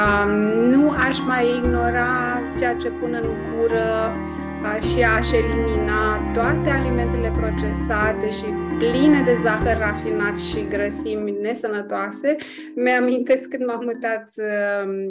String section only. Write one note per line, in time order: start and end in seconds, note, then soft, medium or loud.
0.00 4.79 D#3 medium
0.00 4.79 C#4 medium
0.00 4.79 G4 medium
4.83 7.99 C#3 medium
4.83 7.99 C4 medium
4.83 7.99 F4 medium
8.01 11.17 D#3 medium
8.01 11.17 A#3 medium
8.01 11.18 G4 medium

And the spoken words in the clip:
nu aș mai ignora ceea ce pun în gură și aș elimina toate alimentele procesate și pline de zahăr rafinat și grăsimi nesănătoase. Mi-amintesc când m-am mutat uh,